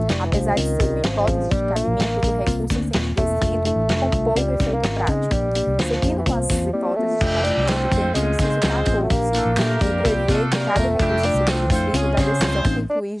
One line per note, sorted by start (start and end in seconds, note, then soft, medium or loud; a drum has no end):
0.00 0.11 A3 medium
0.09 0.28 F1 medium
0.09 0.27 G3 medium
0.09 0.25 A3 medium
0.09 0.25 D4 medium
0.09 0.25 E4 medium
0.09 snare medium
0.09 closed hi-hat medium
0.25 0.33 E3 medium
0.31 0.51 C2 medium
0.31 0.58 F3 medium
0.31 0.49 A3 medium
0.31 0.50 D4 medium
0.31 0.50 G4 medium
0.31 kick medium
0.31 closed hi-hat medium
0.55 0.75 C#2 medium
0.55 1.05 D#3 medium
0.55 0.72 C4 medium
0.55 0.73 C#4 medium
0.55 0.73 F4 medium
0.55 closed hi-hat loud
0.80 0.99 C2 medium
0.80 0.97 C4 medium
0.80 0.97 C#4 medium
0.80 0.97 F4 medium
0.80 kick medium
0.80 closed hi-hat medium
1.03 1.22 G#1 loud
1.03 1.53 F3 medium
1.03 1.20 C4 medium
1.03 1.20 C#4 medium
1.03 1.21 F4 medium
1.03 snare loud
1.03 closed hi-hat medium
1.27 1.46 A1 medium
1.27 1.44 C4 medium
1.27 1.44 C#4 medium
1.27 1.45 G#4 medium
1.27 kick medium
1.27 closed hi-hat medium
1.51 1.80 A#1 medium
1.51 1.75 G3 medium
1.51 1.68 A#3 medium
1.51 1.68 D4 medium
1.51 1.68 G4 loud
1.51 kick loud
1.51 closed hi-hat medium
1.75 2.66 A#3 medium
1.75 1.92 A#3 medium
1.75 1.92 D4 medium
1.75 1.92 F4 medium
1.75 closed hi-hat medium
1.87 1.96 A#1 medium
1.98 2.18 A1 medium
1.98 2.15 A#3 medium
1.98 2.16 D4 medium
1.98 2.16 A#4 medium
1.98 snare medium
1.98 closed hi-hat medium
2.22 2.41 A#1 medium
2.22 2.39 A#3 medium
2.22 2.40 D4 medium
2.22 2.40 A#4 medium
2.22 kick medium
2.22 closed hi-hat medium
2.46 2.65 C2 medium
2.46 2.63 A#3 loud
2.46 2.63 C4 loud
2.46 2.63 F4 loud
2.46 kick medium
2.46 closed hi-hat loud
2.70 2.89 D2 medium
2.70 2.87 A#3 medium
2.70 2.87 C4 medium
2.70 2.87 D4 loud
2.70 kick medium
2.70 snare soft
2.70 closed hi-hat medium
2.93 3.13 D#1 medium
2.93 3.11 A#3 medium
2.93 3.11 C4 medium
2.93 3.11 F4 medium
2.93 snare loud
2.93 closed hi-hat medium
3.17 3.37 E1 medium
3.17 3.62 A3 loud
3.17 3.34 A#3 medium
3.17 3.34 C4 medium
3.17 3.35 E4 medium
3.17 kick medium
3.17 closed hi-hat medium
3.41 3.69 F1 loud
3.41 3.58 A3 medium
3.41 3.58 D4 medium
3.41 3.58 F4 loud
3.41 kick loud
3.41 closed hi-hat medium
3.64 3.81 A3 medium
3.64 4.38 A3 medium
3.64 3.81 D4 medium
3.64 3.82 E4 medium
3.64 closed hi-hat medium
3.75 3.85 A1 medium
3.88 4.07 F1 medium
3.88 4.05 A3 medium
3.88 4.05 D4 medium
3.88 4.05 F4 medium
3.88 snare medium
3.88 closed hi-hat medium
4.12 4.31 C2 medium
4.12 4.29 A3 medium
4.12 4.29 D4 medium
4.12 4.29 F4 medium
4.12 kick medium
4.12 closed hi-hat medium
4.35 4.54 C#2 medium
4.35 4.74 G3 medium
4.35 4.52 C4 medium
4.35 4.52 C#4 medium
4.35 4.53 F4 loud
4.35 closed hi-hat loud
4.60 4.79 C2 medium
4.60 4.77 C4 medium
4.60 4.77 C#4 medium
4.60 4.77 D#4 medium
4.60 kick medium
4.60 snare soft
4.60 closed hi-hat medium
4.73 5.09 A#3 medium
4.83 5.02 G#1 medium
4.83 5.00 C4 medium
4.83 5.00 C#4 medium
4.83 5.01 F4 medium
4.83 snare loud
4.83 closed hi-hat medium
5.07 5.26 C#3 medium
5.07 5.33 G#3 medium
5.07 5.24 C4 medium
5.07 5.24 C#4 medium
5.07 5.25 D#4 medium
5.07 kick medium
5.07 closed hi-hat medium
5.30 5.59 A#1 medium
5.30 5.81 G3 medium
5.30 5.47 A#3 medium
5.30 5.48 D4 medium
5.30 5.48 G4 loud
5.30 kick medium
5.30 closed hi-hat medium
5.55 5.71 A#3 medium
5.55 5.72 D4 medium
5.55 5.72 G4 medium
5.55 closed hi-hat medium
5.66 5.76 C2 medium
5.78 5.97 D2 medium
5.78 6.18 F3 medium
5.78 5.95 A#3 medium
5.78 5.95 D4 medium
5.78 5.95 F4 medium
5.78 snare medium
5.78 closed hi-hat medium
5.92 snare soft
6.02 6.21 F2 medium
6.02 6.19 A#3 medium
6.02 6.19 D4 medium
6.02 6.19 G4 medium
6.02 kick medium
6.02 closed hi-hat medium
6.19 6.27 E3 soft
6.26 6.45 C2 medium
6.26 6.72 F3 medium
6.26 6.42 A#3 medium
6.26 6.43 C4 medium
6.26 6.43 F4 medium
6.26 kick medium
6.26 closed hi-hat medium
6.49 6.68 E2 medium
6.49 6.67 A#3 medium
6.49 6.67 C4 medium
6.49 6.67 F4 medium
6.49 kick medium
6.49 snare soft
6.49 closed hi-hat medium
6.73 6.97 G3 medium
6.73 6.90 A#3 medium
6.73 6.91 C4 medium
6.73 6.91 E4 medium
6.96 7.45 A3 loud
6.96 7.14 A#3 medium
6.96 7.15 C4 medium
6.96 7.15 F4 medium
7.20 7.49 F1 medium
7.20 7.65 G3 loud
7.20 7.38 A3 medium
7.20 7.65 C4 loud
7.20 7.65 D4 medium
7.20 7.38 D4 medium
7.20 7.39 F4 loud
7.20 7.65 G4 loud
7.20 kick loud
7.20 crash medium
7.44 7.62 A3 medium
7.44 7.69 D4 loud
7.44 7.62 D4 medium
7.44 7.62 F4 medium
7.44 closed hi-hat medium
7.44 tambourine soft
7.57 7.85 C2 medium
7.67 7.87 A3 medium
7.67 7.85 A3 medium
7.67 8.13 C4 medium
7.67 7.87 D4 medium
7.67 7.85 D4 medium
7.67 7.86 E4 medium
7.67 7.87 F4 medium
7.67 7.87 A4 medium
7.67 snare loud
7.67 clap medium
7.67 closed hi-hat medium
7.67 tambourine medium
7.91 8.10 F2 medium
7.91 8.09 A3 medium
7.91 8.11 C4 medium
7.91 8.09 D4 medium
7.91 8.11 F4 medium
7.91 8.09 F4 medium
7.91 8.11 A4 medium
7.91 8.11 C5 medium
7.91 kick medium
7.91 closed hi-hat medium
7.91 tambourine medium
8.14 8.34 C#2 medium
8.14 9.04 G#3 medium
8.14 8.34 G#3 medium
8.14 8.32 C4 loud
8.14 8.34 C#4 medium
8.14 8.32 C#4 medium
8.14 8.34 F4 medium
8.14 8.33 F4 loud
8.14 8.34 G#4 medium
8.14 closed hi-hat medium
8.14 tambourine medium
8.39 8.58 C#3 loud
8.39 8.59 C4 medium
8.39 8.56 C4 medium
8.39 8.56 C#4 medium
8.39 8.57 D#4 medium
8.39 8.58 F4 medium
8.39 8.58 G#4 medium
8.39 8.59 C5 medium
8.39 kick medium
8.39 snare soft
8.39 closed hi-hat medium
8.39 tambourine medium
8.62 8.82 C#2 medium
8.62 8.96 C4 loud
8.62 8.80 C4 medium
8.62 8.80 C#4 medium
8.62 8.96 F4 medium
8.62 8.80 F4 medium
8.62 8.96 G#4 medium
8.62 8.96 C5 loud
8.62 snare loud
8.62 clap medium
8.62 closed hi-hat loud
8.62 tambourine loud
8.86 9.05 A1 medium
8.86 9.03 C4 medium
8.86 9.03 C#4 medium
8.86 9.04 F4 medium
8.86 kick medium
8.86 closed hi-hat medium
8.86 tambourine medium
9.03 9.12 A3 medium
9.10 9.38 A#1 loud
9.10 9.59 A#3 medium
9.10 9.27 A#3 medium
9.10 9.27 D4 medium
9.10 9.27 G4 loud
9.10 kick loud
9.10 closed hi-hat medium
9.10 tambourine soft
9.33 9.53 A3 medium
9.33 9.50 A#3 medium
9.33 9.53 D4 medium
9.33 9.51 D4 medium
9.33 9.51 E4 medium
9.33 9.53 F4 medium
9.33 9.53 A4 medium
9.33 closed hi-hat medium
9.33 tambourine soft
9.45 9.55 A#1 medium
9.56 9.76 A#2 medium
9.56 9.75 A3 medium
9.56 10.02 A#3 medium
9.56 9.74 A#3 medium
9.56 9.74 D4 medium
9.56 10.02 F4 medium
9.56 10.02 G4 loud
9.56 9.75 G4 medium
9.56 10.02 A#4 loud
9.56 snare medium
9.56 clap medium
9.56 closed hi-hat medium
9.56 tambourine medium
9.75 9.82 A3 medium
9.81 10.00 F2 medium
9.81 10.37 G3 medium
9.81 9.98 A#3 medium
9.81 9.98 D4 medium
9.81 9.98 G4 medium
9.81 kick loud
9.81 closed hi-hat medium
9.81 tambourine medium
10.04 10.24 C2 loud
10.04 10.24 G3 medium
10.04 10.21 A#3 medium
10.04 10.24 A#3 medium
10.04 10.21 C4 medium
10.04 10.24 C4 medium
10.04 10.22 F4 loud
10.04 10.24 G4 medium
10.04 kick medium
10.04 closed hi-hat loud
10.04 tambourine soft
10.28 10.66 C3 loud
10.28 10.47 A3 medium
10.28 10.45 A#3 medium
10.28 10.45 C4 medium
10.28 10.48 D4 medium
10.28 10.48 F4 medium
10.28 10.46 F4 medium
10.28 10.47 A4 medium
10.28 kick medium
10.28 snare soft
10.28 closed hi-hat medium
10.28 tambourine medium
10.51 10.80 G3 medium
10.51 10.86 A#3 loud
10.51 10.69 A#3 medium
10.51 10.69 C4 medium
10.51 10.86 F4 medium
10.51 10.86 G4 medium
10.51 10.70 G4 medium
10.51 10.86 A#4 loud
10.51 snare loud
10.51 clap medium
10.51 closed hi-hat loud
10.51 tambourine loud
10.75 10.94 E1 medium
10.75 11.27 A3 loud
10.75 10.93 A#3 medium
10.75 10.93 C4 medium
10.75 10.93 F4 medium
10.75 kick medium
10.75 closed hi-hat medium
10.75 tambourine medium
10.99 11.28 F1 medium
10.99 11.44 G3 loud
10.99 11.17 A3 medium
10.99 11.44 C4 medium
10.99 11.44 D4 loud
10.99 11.17 D4 medium
10.99 11.17 F4 loud
10.99 11.44 G4 loud
10.99 kick loud
10.99 closed hi-hat medium
10.99 tambourine soft
11.23 11.40 A3 medium
11.23 11.40 D4 medium
11.23 11.50 D4 loud
11.23 11.40 F4 medium
11.23 closed hi-hat medium
11.23 tambourine soft
11.34 11.70 C2 medium
11.46 11.63 A3 medium
11.46 11.66 A3 medium
11.46 11.71 C4 medium
11.46 11.63 D4 medium
11.46 11.66 D4 medium
11.46 11.66 F4 medium
11.46 11.64 F4 medium
11.46 11.66 A4 medium
11.46 snare medium
11.46 clap medium
11.46 closed hi-hat medium
11.46 tambourine loud
11.70 11.89 F2 medium
11.70 11.87 A3 medium
11.70 11.90 C4 medium
11.70 11.87 C4 medium
11.70 11.87 D4 medium
11.70 11.88 E4 medium
11.70 11.90 F4 medium
11.70 11.90 A4 medium
11.70 11.90 C5 medium
11.70 kick loud
11.70 closed hi-hat medium
11.70 tambourine medium
11.87 11.97 C4 medium
11.93 12.12 C#2 loud
11.93 12.13 G#3 medium
11.93 12.10 C4 medium
11.93 12.11 C#4 medium
11.93 12.13 C#4 medium
11.93 12.63 C#4 medium
11.93 12.13 F4 medium
11.93 12.11 F4 loud
11.93 12.13 G#4 medium
11.93 closed hi-hat loud
11.93 tambourine medium
12.17 12.41 C#3 medium
12.17 12.34 C4 medium
12.17 12.37 C4 medium
12.17 12.34 C#4 medium
12.17 12.37 F4 medium
12.17 12.34 G4 medium
12.17 12.37 G#4 medium
12.17 12.37 C5 medium
12.17 kick medium
12.17 snare soft
12.17 closed hi-hat medium
12.17 tambourine medium
12.39 12.59 C#2 loud
12.39 12.75 C4 loud
12.39 12.58 C4 medium
12.39 12.58 C#4 medium
12.39 12.74 F4 loud
12.39 12.58 F4 medium
12.39 12.75 G#4 loud
12.39 12.75 C5 loud
12.39 snare loud
12.39 clap loud
12.39 closed hi-hat loud
12.39 tambourine loud
12.65 12.84 A1 medium
12.65 12.82 C4 medium
12.65 12.82 C#4 medium
12.65 12.82 D#4 loud
12.65 kick medium
12.65 closed hi-hat medium
12.65 tambourine medium
12.90 13.01 D4 medium